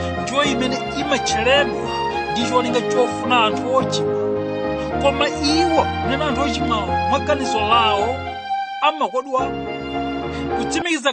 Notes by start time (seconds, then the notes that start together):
Already playing: F2 G#3 C4 F4 G#4 D#5 F5 G5
0.16 C2 C4 F4 G#4 F5
0.43 C#2 G#2 C#3 G#3 A#3 C#4 F4 G#4 A#4 C#5 F5
0.71 A#3 C#4 F4 G#4 A#4 C#5
0.86 C#2
0.99 C#2 G#3 A#3 C#4 F4 G#4 A#4 C#5 G5
1.28 D#2 A#3 F4 G#4 D#5
1.55 C#2 C#3 G#3 A#3 C#4 F4 G#4 A#4 D#5 G#5
1.83 C#2 A#3 F4 G#4 C#5 A#5
2.11 C#2 G#3 A#3 C#4 F4 G#4 A#4 C#5 G#5
2.39 G#1 G#2 D#3 G#3 C4 D#4 G#4 D#5 F5
2.68 G#2 D#3 G#3 C4 D#4 G#4 D#5
2.95 G#3 C4 D#4 G#4 F5
3.11 G#1
3.23 G#1 G#3 C4 D#4 G#4 C5 D#5
3.51 G#1 G#3 C4 D#4 G#4 F5
3.78 G#1 G#2 D#3 G#3 C4 D#4 G#4 C5
4.06 G#1 C4 D#4 G#4 D#5
4.34 G#1 G#3 C4 D#4 G#4 D#5
4.63 D2 G#3 C4 D#4 G#4 D#5
4.90 D#2 A#2 D#3 A#3 D#4 F4 A#4 F5
5.18 D#4 F4 A#4 F5
5.34 D#2
5.47 D#2 A#3 D#4 F4 A#4 F5 G5
5.75 F2 D#4 F4 A#4 F5
6.02 D#2 D#3 A#3 D#4 F4 A#4 F5
6.30 D#2 D#4 F4 A#4 F5
6.58 D#2 A#3 D#4 F4 A#4 F5
6.86 F2 C3 G#3 C4 F4 G#4 F5 G#5
7.14 F3 G#3 C4 F4 G#4
7.42 C4 F4 G#4 F5 G#5
7.57 F1
7.70 F1 G#3 C4 F4 G#4 D#5 G5
7.98 F1 C4 F4 G#4 F5
8.27 G5
9.38 C#2 G#2 C#3 G#3 A#3 C#4 F4 G#4 A#4 F5
9.66 C#4 F4 G#4 A#4 D#5
9.81 C#2
9.93 C#2 C#4 F4 G#4 A#4 F5
10.22 D#2 C#4 F4 G#4 A#4 C#5
10.49 C#2 C#4 F4 G#4 A#4 G5
10.78 C#4 F4 G#4